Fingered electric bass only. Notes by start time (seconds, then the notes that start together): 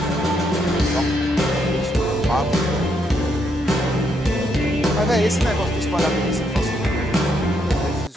Already playing: D2
0.22 F2
0.80 D2
1.37 C2
1.95 A2
2.24 D2
2.53 D2
2.82 F2
3.11 D2
3.68 C2
4.26 A2
4.54 D2
4.83 D2
5.13 F2
5.41 D2
5.98 C2
6.56 A2
6.84 D2
7.13 D2
7.42 F2
7.71 D2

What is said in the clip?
chamados de anedocta, que ele esculhambava o imperador, falava tudo de ruim do imperador. Mas, velho, esse negócio de espalhar notícia falsa não é novidade. Muitas vezes